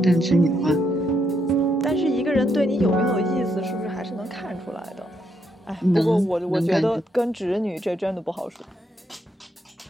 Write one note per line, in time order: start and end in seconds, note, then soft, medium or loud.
0.00 0.24 F#3 medium
0.00 0.69 B3 medium
0.31 1.07 C#4 medium
0.69 1.08 A4 medium
1.09 1.48 C#4 medium
1.49 2.21 C#4 medium
1.91 2.35 F#4 medium
2.35 2.73 G#3 medium
2.35 2.80 B3 medium
2.80 6.56 F#3 medium
2.80 6.56 F#4 soft
2.85 6.60 A4 soft
2.85 6.64 C#5 medium
2.93 6.68 F#5 soft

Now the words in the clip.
但是直女的话，但是一个人对你有没有意思，是不是还是能看出来的？哎，不过我我觉得跟直女这真的不好说。